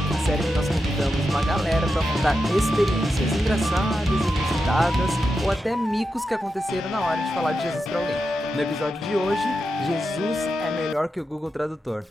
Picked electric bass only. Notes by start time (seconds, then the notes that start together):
0.12 D2
0.26 D2
0.42 D2
0.56 D2
0.71 E2
0.85 G1
1.00 G1
1.14 G1
1.29 G1
1.43 D2
1.57 G1
1.73 C#2
1.87 D2
2.01 D2
2.16 C3
2.31 D2
2.45 A2
2.59 A1
2.74 A1
2.88 A2
3.04 C3
3.17 D2
3.33 D2
3.47 D2
3.61 D2
3.77 A1
3.91 D2
4.07 D2
4.22 F#2
4.36 E1
4.51 D2
4.65 E1
4.79 B1
4.95 B1
5.08 B1
5.23 B1
5.38 D2